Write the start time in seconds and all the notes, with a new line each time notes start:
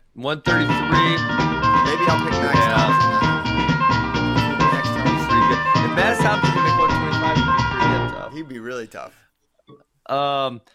0.46 A#1 F3 A#3 D4 G4 A#4, kick, snare, muted conga, shekere
0.69 D2 A#3 D4 G4 A4, snare, muted conga, low agogo
0.83 A#4
0.92 C5, kick, snare, high conga, low agogo, shekere
1.06 D5, snare
1.14 A#3 D4 G4, shekere
1.29 G1 A#4, shekere
1.37 D#2 D#3 A#3 D#4 G4, kick, snare, muted conga, high conga, low agogo, shekere
1.51 C2 A#4
1.61 A#3 D#4 C5, shekere
1.74 D#2, snare, low agogo, shekere
1.84 D5, kick, snare, shekere
1.98 C5
2.06 A#3 D#4 G4 A#4, snare, muted conga, high conga, low agogo, shekere
2.21 G4
2.29 F2 F3 A3 C4 F4 A4, kick, muted conga, shekere
2.52 F2 A3 C4 F4 C5, snare, muted conga, high conga, low agogo, shekere
2.67 A#4
2.76 A4, kick, snare, high conga, low agogo, shekere
2.88 C5, snare
2.98 A3 C4 F4, shekere
3.11 F3 C5, shekere
3.20 D#2 D#3 A#3 D#4 G4 A#4, kick, snare, muted conga, low conga, low agogo, shekere
3.35 D#2, muted clean electric guitar stroke
3.44 C2 A#3 D#4 G4 A#4, shekere
3.57 snare, low agogo
3.67 D#2 A#4, kick, snare, high conga, shekere
3.80 C5
3.89 C2 D#4 G4 A#4, snare, muted conga, low agogo, shekere
3.93 A#3
4.04 G4
4.14 A#1 F3 A#3 D4 G4 A#4, kick, muted conga, shekere
4.35 D2 A#3 D4 G4 A4, snare, muted conga, low agogo, shekere
4.50 A#4
4.59 C5, kick, snare, high conga, low agogo, shekere
4.72 D5, snare
4.83 A#3 D4 G4, shekere
4.96 A#1 A#4, shekere
5.05 D#2 D#3 A#3 D#4 G4, muted steel-string acoustic guitar stroke, kick, snare, muted conga, high conga, low agogo, shekere
5.18 C2 A#4, snare
5.28 A#3 D#4 G4 C5, shekere
5.41 D#2, snare, low agogo, shekere
5.51 D5, kick, snare, shekere
5.66 C5
5.73 A#3 D#4 G4 D#5, snare, muted conga, high conga, low agogo, shekere
5.88 G4
5.96 F2 A3 C4 F4 A4, kick, muted conga, shekere
6.19 F2 C4 F4, snare, muted conga, high conga, low agogo
6.34 A#4, shekere
6.43 A4, kick, snare, high conga, low agogo, shekere
6.56 C5, snare
6.66 C4 F4, shekere
6.79 F2 C5, shekere
6.87 D#2 A#3 D#4 G4 A#4, kick, snare, muted conga, low conga, low agogo, shekere
7.02 D#2 G4, high tom
7.10 C2 D#4 G4 A#4, mid tom, shekere
7.24 mid tom, low agogo, shekere
7.35 D#2 A#4, kick, snare, high conga, shekere
7.48 C5, mid tom
7.55 C2 G4 A#4, muted conga, low agogo, shekere
7.59 floor tom
7.71 G4, kick
7.79 A#1 F3 A#3 D4 G4 A#4, kick, crash, muted conga, low agogo, shekere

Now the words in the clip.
133. Or maybe I'll pick Max have- Thompson. I don't know. It's between Max Thompson. He's pretty good. If Max Thompson can make 125, he'd be pretty damn tough. He'd be really tough. Um,